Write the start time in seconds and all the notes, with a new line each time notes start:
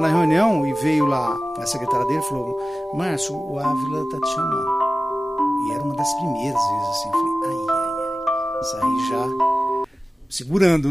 Already playing: G4 D5 G5 D6 E6 G6
0.00 B5
0.14 A4 A5
0.28 C5
0.43 A5
0.58 C5
0.71 A4
0.86 A5
1.00 C5 C6
1.13 A5
1.27 F4 D6
1.41 F5
1.57 D5
1.72 A5
1.88 G4 B5
2.02 D5
2.16 G5
2.32 D5
2.47 G4
2.61 G5
2.75 D5
2.89 G5
3.04 G4
3.18 D5
3.34 G5
3.49 D5
3.64 C4 C6
3.95 G4
4.22 E5 D6
4.38 E6
4.52 G4 D6
4.67 B5
4.80 E5 C6
5.10 G4
5.38 D4 B5
5.70 D5
5.99 F5 A5
6.26 D5
6.55 F5 B5
6.83 D5
7.13 E4 C6
7.42 C5
7.68 E5 E6
7.97 C5
8.27 E5 D6
8.54 C5
8.82 C4 C6
9.11 G4
9.40 E5 B5
9.69 G4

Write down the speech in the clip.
na reunião e veio lá a secretária dele e falou: Márcio, o Ávila tá te chamando. E era uma das primeiras vezes assim. Eu falei: ai, ai, ai. Saí já segurando,